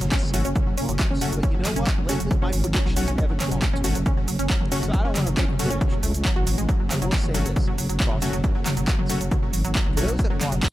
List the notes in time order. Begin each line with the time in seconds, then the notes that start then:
0.01 F#1 F#3, closed hi-hat, shaker
0.12 C#4, kick, clap, closed hi-hat, shaker
0.23 F#1 F#3, mid tom
0.34 G#1 F#3 A3 C#4 F#4, open hi-hat, shaker
0.45 F#1 C#4, closed hi-hat, shaker
0.56 F#3, kick, closed hi-hat, mid tom, shaker
0.67 F#1 F#3
0.77 F#1 C#4, open hi-hat, shaker
0.89 F#1 F#3, closed hi-hat, shaker
0.99 F#3, kick, clap, closed hi-hat, shaker
1.11 F#1 C#4, mid tom
1.21 F#1 F#3 A3 C#4 F#4, open hi-hat, shaker
1.32 F#1 F#3, closed hi-hat, shaker
1.43 C#4, kick, closed hi-hat, shaker
1.54 F#1 F#3
1.65 F#1 F#3, clap, open hi-hat, mid tom, shaker
1.76 F#1 C#4, closed hi-hat, shaker
1.87 F#3, kick, clap, closed hi-hat, shaker
1.98 F#1 F#3, mid tom
2.09 F#1 A3 C#4 F#4, open hi-hat, shaker
2.20 F#1 F#3, closed hi-hat, shaker
2.31 F#3, kick, closed hi-hat, mid tom, shaker
2.42 F#1 C#4
2.53 G#1 F#3, open hi-hat, shaker
2.64 G#1 F#3, closed hi-hat, shaker
2.75 C#4, kick, clap, closed hi-hat, shaker
2.86 B1 F#3, mid tom
2.96 B1 F#3 A3 C#4 F#4, open hi-hat, shaker
3.08 B1 C#4, closed hi-hat, shaker
3.18 F#3, kick, closed hi-hat, shaker
3.30 F#1 F#3
3.40 F#1 C#4, clap, open hi-hat, mid tom, shaker
3.52 F#1 F#3, closed hi-hat, shaker
3.62 F#3, kick, clap, closed hi-hat, shaker
3.73 F#1 C#4, mid tom
3.84 G#1 F#3 A3 C#4 F#4, open hi-hat, shaker
3.95 F#1 F#3, closed hi-hat, shaker
4.06 C#4, kick, closed hi-hat, mid tom, shaker
4.17 F#1 F#3
4.28 F#1 F#3, open hi-hat, shaker
4.39 F#1 C#4, closed hi-hat, shaker
4.50 F#3, kick, clap, closed hi-hat, shaker
4.61 F#1 F#3, mid tom
4.72 F#1 A3 C#4 F#4, open hi-hat, shaker
4.83 F#1 F#3, closed hi-hat, shaker
4.93 F#3, kick, closed hi-hat, shaker
5.05 F#1 C#4
5.15 F#1 F#3, clap, open hi-hat, mid tom, shaker
5.27 F#1 F#3, closed hi-hat, shaker
5.37 C#4, kick, clap, closed hi-hat, shaker
5.48 F#1 F#3, mid tom
5.59 F#1 F#3 A3 C#4 F#4, open hi-hat, shaker
5.70 F#1 C#4, closed hi-hat, shaker
5.81 F#3, kick, closed hi-hat, mid tom, shaker
5.92 F#1 F#3
6.03 C#2 A3, open hi-hat, shaker
6.14 C#2, closed hi-hat, shaker
6.25 F#3, kick, clap, closed hi-hat, shaker
6.36 A1 F#4, mid tom
6.47 A1 F#3, open hi-hat, shaker
6.58 A1 G#3, closed hi-hat, shaker
6.69 F#3, kick, closed hi-hat, shaker
6.80 F#1 F#3
6.91 F#1 F#3, clap, open hi-hat, mid tom, shaker
7.02 F#1 F#3, closed hi-hat, shaker
7.12 F#3, kick, clap, closed hi-hat, shaker
7.24 F#1 F#3, mid tom
7.34 G#1 F#3 A3 C#4 F#4, open hi-hat, shaker
7.46 F#1 F#3, closed hi-hat, shaker
7.56 F#3, kick, closed hi-hat, mid tom, shaker
7.67 F#1 F#3
7.78 F#1 F#3, open hi-hat, shaker
7.89 F#1 F#3, closed hi-hat, shaker
8.00 F#3, kick, clap, closed hi-hat, shaker
8.11 F#1 F#3, mid tom
8.22 F#1 F#3 A3 C#4 F#4, open hi-hat, shaker
8.33 F#1 F#3, closed hi-hat, shaker
8.44 F#3, kick, closed hi-hat, shaker
8.55 F#1 F#3
8.66 F#1 F#3, clap, open hi-hat, mid tom, shaker
8.77 F#1 F#3, closed hi-hat, shaker
8.88 F#3, kick, clap, closed hi-hat, shaker
8.99 F#1 F#3, mid tom
9.09 F#1 F#3 A3 C#4 F#4, open hi-hat, shaker
9.21 F#1 F#3, closed hi-hat, shaker
9.31 F#3, kick, closed hi-hat, mid tom, shaker
9.43 F#1 F#3
9.53 G#1 F#3, open hi-hat, shaker
9.65 G#1 F#3, closed hi-hat, shaker
9.75 F#3, kick, clap, closed hi-hat, shaker
9.86 B1 F#3, mid tom
9.97 B1 F#3 A3 C#4 F#4, open hi-hat, shaker
10.08 B1 F#3, closed hi-hat, shaker
10.19 F#3, kick, closed hi-hat, shaker
10.30 F#1 F#3
10.41 F#1 F#3, clap, open hi-hat, mid tom, shaker
10.52 F#1 F#3, closed hi-hat, shaker
10.63 F#3, kick, clap, closed hi-hat, shaker